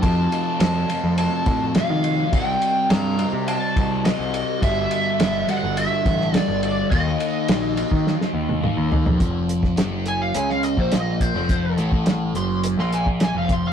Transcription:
0.02 F2 C3 F3 A5, kick, ride
0.32 ride
0.60 F2 A5, snare, ride
0.88 F2 C3 F3, ride
1.04 F2
1.18 A5, ride
1.46 A2, kick, ride
1.75 F2 C3 F3 F5, snare, ride
1.90 D#3
2.04 ride
2.32 C2 C3 G3 C4 G5, kick, ride
2.62 ride
2.90 G2 A#5, snare, ride
3.17 C3 G3 C4, ride
3.33 C3
3.48 A5, ride
3.76 C2, kick, ride
4.04 C3 G3 C4 D#5, snare, ride
4.19 C2
4.34 ride
4.61 G1 G2 D3 G3 E5, kick, ride
4.91 ride
5.20 G1, snare, ride
5.47 G2 D3 G3 F#5, snare, ride
5.63 G1
5.77 E5, ride
6.05 A1, kick, ride
6.21 snare
6.33 G2 D3 D5, snare, ride
6.37 G3
6.48 G1
6.62 D5, ride
6.90 D#2 D#3 A#3 D#4 D#5, kick, ride
7.20 ride
7.48 A#1, snare, ride
7.76 D#3 A#3 D#4, ride
7.91 D#3, kick
8.07 snare
8.21 snare
8.34 D#2
8.49 high tom
8.61 D#3 A#3 D#4, mid tom
8.77 D#2
8.92 D#2, floor tom
9.06 F2, floor tom
9.20 F1 F2 F3, kick, closed hi-hat
9.49 closed hi-hat
9.63 kick, snare
9.77 F#1 F#2 F#3, snare, closed hi-hat
10.06 G#5, closed hi-hat
10.22 F5
10.35 C#2 C#3 C#4 G#5, closed hi-hat
10.50 F5, snare
10.63 D#5, closed hi-hat
10.77 A#1 A#2 A#3 C5, kick
10.92 D#5, snare, closed hi-hat
11.21 C5, kick, closed hi-hat
11.34 F1 F2 F3
11.49 kick, closed hi-hat
11.77 A1 A2 A3, closed hi-hat
11.92 kick
12.06 snare, closed hi-hat
12.34 F#1 F#2 F#3 C6, closed hi-hat
12.64 closed hi-hat
12.77 A#1 A#2 A#3 C6, snare
12.93 G#5, closed hi-hat
13.06 kick
13.20 G#5, snare, closed hi-hat
13.34 F1 F2 F3 F5
13.49 C6, kick, closed hi-hat
13.67 F5

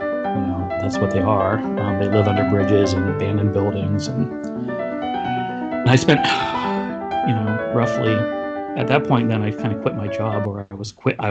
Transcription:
0.01 D4 D5
0.12 B3
0.24 G3 G5
0.36 C4
0.47 E4
0.60 G4
0.70 E4 E5
0.83 C4
0.93 G3 D5
1.06 E4
1.18 C4
1.29 G4
1.40 E4 C5
1.53 C4
1.64 G3
1.77 B3 C5
1.87 G4 D5
2.00 B3
2.12 G4 E5
2.25 B3 F#5
2.36 C3 E5
2.48 G3
2.60 C4 D5
2.71 E4
2.84 C4 C5
2.96 G3 B4
3.07 D3 A4
3.20 A3
3.33 D4
3.45 F#4
3.58 D4
3.70 A3
3.82 D3
3.94 D4
4.06 A3
4.18 F#4
4.31 D4
4.43 A3
4.55 B2
4.67 F#3 D5
4.79 B3 E5
4.91 D4
5.02 B3 F#5
5.13 F#3 G5
5.24 B2 F#5
5.36 F#3
5.49 B3
5.61 D#4
5.71 B3 E5
5.84 F#3
5.95 E3
6.07 B3 F#5
6.17 E4 G5
6.29 G4
6.40 E4 A5
6.53 B3 B5
6.63 G3 A5
6.76 B3
6.89 E4
7.01 G4
7.11 E4 G5
7.23 B3
7.36 A3
7.47 A3 B4
7.59 E4 C#5
7.70 A3
7.82 E4 D5
7.94 A3 E5
8.06 B3 D5
8.19 D4
8.31 G4
8.43 D4
8.55 G4
8.68 D4
8.81 A3 A4
8.95 D4
9.08 F#4
9.19 D4
9.33 F#4
9.45 D4
9.58 A3
9.70 C#4
9.82 E4
9.95 C#4
10.07 E4 C#5
10.21 C#4
10.25 E5
10.32 F#3 F#4 D5

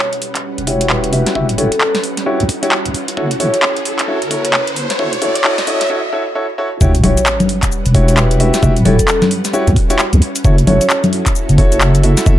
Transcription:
Already playing: G3 C#4 B4 F#5, riser
0.13 closed hi-hat
0.22 open hi-hat
0.35 kick, clap, closed hi-hat
0.58 E1, closed hi-hat
0.67 E4 F#4 G4 C#5, kick, open hi-hat
0.81 closed hi-hat
0.90 B4, clap
1.03 B4, closed hi-hat
1.12 E4 F#4 G4 E5, open hi-hat
1.26 snare, closed hi-hat
1.35 E1 E4 F#4 G4 E5, kick
1.49 closed hi-hat
1.58 E1 E4 F#4 G4 A4 C#5, open hi-hat
1.72 kick, closed hi-hat
1.81 clap
1.95 snare, closed hi-hat
2.04 open hi-hat
2.17 snare, closed hi-hat
2.26 E4 F#4 G4 C#5
2.40 C#2, closed hi-hat
2.49 kick, open hi-hat
2.63 E4 F#4 G4 C#5, closed hi-hat
2.72 clap
2.86 C#2, closed hi-hat
2.94 E4 A4, open hi-hat
3.08 closed hi-hat
3.17 F#1 E4 F#4 A4 C#5, kick
3.31 closed hi-hat
3.40 F#1 E4 F#4 A4 C#5, open hi-hat
3.54 C#5, closed hi-hat
3.63 clap
3.77 closed hi-hat
3.85 open hi-hat
3.99 kick, clap, closed hi-hat
4.08 E4 F#4 A4 C#5
4.22 F#1, closed hi-hat
4.31 E4 F#4 A4 C#5, kick, open hi-hat
4.45 C#5, closed hi-hat
4.54 clap
4.67 closed hi-hat
4.76 open hi-hat
4.90 snare, closed hi-hat
4.99 F#1 E4 F#4 A4 C#5, kick
5.13 closed hi-hat
5.22 F#1 E4 F#4 A4 C#5, open hi-hat
5.35 C#5, kick, closed hi-hat
5.44 E4 F#4 A4 C#5, clap
5.58 snare, closed hi-hat
5.67 E4 F#4 A4 C#5, open hi-hat
5.81 C#5, snare, closed hi-hat
5.90 E4 F#4 A4 C#5
6.13 E4 F#4 A4 C#5
6.35 E4 F#4 A4 C#5
6.58 E4 F#4 A4 C#5
6.81 E1 G3 C#4 E4 F#4 G4 B4 C#5 F#5, kick, sub drop, shaker
6.95 closed hi-hat, shaker
7.04 E1 E4 F#4 G4 C#5, open hi-hat, high conga
7.17 C#5, closed hi-hat, shaker
7.26 clap, shaker
7.40 closed hi-hat, high conga, shaker
7.49 open hi-hat
7.63 kick, clap, closed hi-hat, shaker
7.72 shaker
7.86 E1, closed hi-hat, shaker
7.94 E4 F#4 G4 C#5, kick, open hi-hat
8.08 closed hi-hat, shaker
8.17 B4, clap, shaker
8.31 B4, closed hi-hat, shaker
8.40 E4 F#4 G4 E5, open hi-hat
8.54 snare, closed hi-hat, shaker
8.63 E1 E4 F#4 G4 E5, kick, shaker
8.76 closed hi-hat, shaker
8.85 E1 E4 F#4 G4 A4 C#5, open hi-hat, high conga
8.99 kick, closed hi-hat, shaker
9.08 clap, shaker
9.22 snare, closed hi-hat, high conga, shaker
9.31 open hi-hat
9.45 snare, closed hi-hat, shaker
9.53 E4 F#4 G4 C#5, shaker
9.67 C#2, closed hi-hat, shaker
9.76 kick, open hi-hat
9.90 E4 F#4 G4 C#5, closed hi-hat, shaker
9.99 clap, shaker
10.13 C#2, closed hi-hat, shaker
10.22 E4 F#4 A4, open hi-hat
10.36 closed hi-hat, shaker
10.44 F#1 E4 F#4 A4 C#5, kick, shaker
10.58 closed hi-hat, shaker
10.67 F#1 E4 F#4 A4 C#5, open hi-hat, high conga
10.81 C#5, closed hi-hat, shaker
10.90 clap, shaker
11.04 closed hi-hat, high conga, shaker
11.13 open hi-hat
11.26 kick, clap, closed hi-hat, shaker
11.35 shaker
11.49 F#1, closed hi-hat, shaker
11.58 E4 F#4 A4 C#5, kick, open hi-hat
11.72 closed hi-hat, shaker
11.81 clap, shaker
11.95 closed hi-hat, shaker
12.03 E4 F#4 A4 E5, open hi-hat
12.17 snare, closed hi-hat, shaker
12.26 F#1 E4 F#4 A4 E5, kick, shaker

